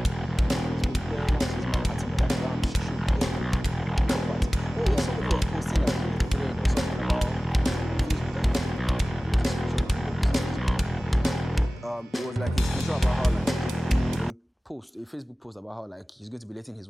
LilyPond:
<<
  \new Staff \with { instrumentName = "Picked electric bass" } { \clef bass \time 4/4 \key c \lydian \tempo 4 = 134 e,,8 e,,8 e,,4 e,,8 e,,8 e,,8 b,,8 | e,,8 e,,8 e,,4 e,,8 e,,8 e,,8 b,,8 | e,,8 e,,8 e,,4 e,,8 e,,8 e,,8 b,,8 | e,,8 e,,8 e,,4 e,,8 e,,8 e,,8 b,,8 |
e,,8 e,,8 e,,4 e,,8 e,,8 e,,8 b,,8 | e,,8 e,,8 e,,4 e,,8 e,,8 e,,8 b,,8 | e,,8 e,,8 e,,4 r2 | e,,8 e,,8 e,,4 e,,8 e,,8 e,,8 e,,8 | }
  \new DrumStaff \with { instrumentName = "Drums" } \drummode { \time 4/4 <bd rb>8. bd16 <rb sn>8. bd16 <bd rb>8. bd16 <rb sn>8. bd16 | <bd rb>8. bd16 <rb sn>8. bd16 <bd rb>8. bd16 <rb sn>8. bd16 | <bd rb>8. bd16 <rb sn>8. bd16 <bd rb>8. bd16 <rb sn>8. bd16 | <bd rb>8. bd16 <rb sn>8. bd16 <bd rb>8. bd16 <rb sn>8. bd16 |
<bd rb>8. bd16 <rb sn>8. bd16 <bd rb>8. bd16 <rb sn>8. bd16 | <bd rb>8. bd16 <rb sn>8. bd16 <bd rb>8. bd16 <rb sn>8. bd16 | <bd rb>8. bd16 <rb sn>8. bd16 r4 sn8 toml16 tomfh16 | <cymc bd>8 cymr8 <bd cymr>8 <bd cymr>8 <cymr sn>8 cymr8 <bd cymr>8 cymr8 | }
>>